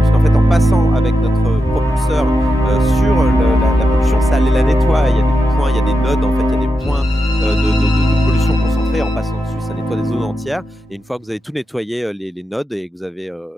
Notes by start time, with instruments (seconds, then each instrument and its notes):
Already playing: sub bass A1, double bass section A1, cello section A2, viola section C4 E4
1.66 sub bass A1, double bass section C2, cello section C3, viola section C4 D#4, taiko
6.83 double bass section A1, sub bass A1, cello section A2, viola section C4 E4, violin section E6 F6, taiko